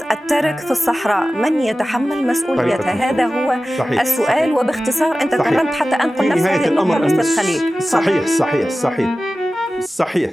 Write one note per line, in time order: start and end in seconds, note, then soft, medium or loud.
0.04 0.23 D4 soft
0.24 0.43 E4 soft
0.42 0.61 D3 soft
0.63 0.81 F4 medium
0.81 0.99 E4 soft
1.00 1.17 G4 soft
1.16 1.34 E4 medium
1.36 1.53 D4 medium
1.53 1.71 C4 soft
1.71 1.89 B3 soft
1.90 2.07 A3 medium
2.07 2.25 G4 medium
2.26 2.43 E4 soft
2.44 2.61 F4 medium
2.61 2.78 F3 medium
2.82 2.98 D4 medium
2.98 3.15 C4 medium
3.15 3.32 E4 medium
3.31 3.49 D4 medium
3.50 3.67 B3 medium
3.67 3.84 C4 medium
3.85 4.02 B3 soft
4.02 4.20 C4 medium
4.19 4.37 D4 medium
4.38 4.56 C4 medium
4.57 4.75 B3 medium
4.74 4.93 A3 medium
4.95 5.12 E4 medium
5.14 5.30 D4 medium
5.29 5.46 F#4 medium
5.46 5.63 E4 medium
5.64 5.81 D4 medium
5.82 5.98 C4 medium
5.99 6.15 B3 medium
6.15 6.32 C4 medium
6.33 6.50 F#4 medium
6.50 6.67 D4 medium
6.67 6.84 E4 medium
6.86 7.02 A3 medium
7.03 7.20 F#4 medium
7.21 7.37 E4 medium
7.40 7.55 G4 medium
7.56 7.72 E4 medium
7.74 7.90 F#4 medium
7.90 8.07 E4 medium
8.09 8.25 D4 medium
8.24 8.42 E4 medium
8.44 8.61 D4 medium
8.62 8.80 C4 medium
8.79 8.98 B3 medium
8.98 9.17 A#3 medium
9.19 9.37 G4 medium
9.37 9.55 F#4 medium
9.55 9.73 A#4 medium
9.70 9.86 F#4 medium